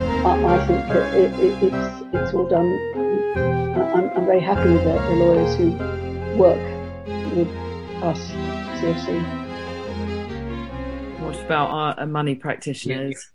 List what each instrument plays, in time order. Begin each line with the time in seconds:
Already playing: viola section C4, violin section C5 F5
0.07 cello section D#2, double bass section D#2, french horn section A#4, flute A#5
0.27 french horn section G#4, flute G#5
0.47 cello section C#2, double bass section C#2, viola section A#3, bassoon A#3, french horn section G4, violin section C#5 F5, clarinet C#5, oboe F5, flute G5
0.67 french horn section F4, flute F5
0.88 cello section C2, double bass section C2, timpani C3, bassoon G#3, viola section C4, french horn section C#4, clarinet C5, flute C#5, violin section F5 G#5, oboe F5
1.30 french horn section C4, viola section C4, flute C5, violin section F5 G#5
1.72 double bass section C2, cello section C2, bassoon G3, viola section C4, clarinet C5, violin section E5 G5, oboe E5
2.12 double bass section F1, cello section F2, timpani F2, bassoon C4, french horn section G#4, clarinet C5, oboe F5, flute G#5
2.33 french horn section C5, flute C6
2.54 viola section C4, french horn section A#4, violin section C5 F5, flute A#5
2.95 viola section C4, french horn section G#4, violin section C5 F5, flute G#5
3.35 double bass section E1, cello section E2, bassoon C4, french horn section G4, clarinet C5, flute G5, oboe G5
3.75 viola section C4, french horn section E4, violin section C5 G5, flute E5
3.95 french horn section F4, flute F5
4.15 viola section C4, french horn section E4, violin section C5 G5, flute E5
4.35 french horn section C4, flute C5
4.55 double bass section F1, timpani F2, cello section F2, bassoon C4, viola section C4, french horn section G#4, clarinet C5, violin section C5 F5, oboe F5, flute G#5
4.75 french horn section C5, flute C6
4.95 double bass section C#2, cello section C#2, bassoon A#3, viola section A#3, french horn section A#4, violin section C#5 F5, clarinet C#5, oboe F5, flute A#5
5.36 double bass section E1, cello section E2, bassoon A#3, viola section A#3, french horn section G#4, violin section C5 G5, clarinet C5, oboe G5, flute G#5
5.57 french horn section G4, flute G5
5.78 double bass section F1, cello section F2, bassoon G#3, viola section C4, french horn section G4, violin section C5 F5, clarinet C5, oboe F5, flute G5
6.21 viola section C4, french horn section G#4, violin section C5 F5, clarinet C5, flute G#5
6.43 clarinet D#5
6.65 clarinet C#5
7.06 double bass section F2, cello section G#3, viola section G#3 C5, violin section G#4 G#5
7.27 viola section C4 G#4, violin section C5 F5
7.46 double bass section F2, cello section F3, viola section G#3 C5, violin section A#4 G#5
7.67 viola section C4 G#4, violin section F5
7.87 double bass section F2, viola section G#3 C5, violin section G#4 G#5
8.08 viola section C4 G#4, violin section F5
8.28 double bass section E2, cello section G3, viola section E4 C5, violin section G4 E5
8.47 viola section C4 E5, violin section G5
8.67 double bass section E2, cello section C4, violin section E4 E5, viola section E4 C5
8.87 viola section C4 E5, violin section F4 G5
9.06 double bass section E2, viola section E4 C5, violin section E4 E5
9.26 viola section C4 E5, violin section C4 G5
9.46 double bass section F2, viola section G#3 C5, cello section C4, violin section G#4 G#5
9.66 viola section C4 G#4, violin section C5 F5
9.87 double bass section F2, cello section G#3, viola section G#3 C5, violin section A#4 G#5
10.08 viola section C4 G#4, violin section G#4 F5
10.28 double bass section C#2, cello section A#3, viola section A#3 A#4, violin section G4 C#5
10.49 viola section C#4 C#5, violin section F4 F5
10.70 double bass section C2, viola section F3 C5, cello section C4, violin section C#4 G#5
10.91 viola section G#3 G#4, violin section F5
11.13 double bass section C2, viola section F3 C5, violin section C4 G#5, cello section F4
11.34 viola section G#3 G#4, cello section G#4, violin section F5
11.55 double bass section C2, viola section E4 C5, cello section G4, violin section G5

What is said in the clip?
I, I think it, it, it's it's all done. I'm, I'm very happy with the, the lawyers who work with us at CFC. What about our uh, money practitioners?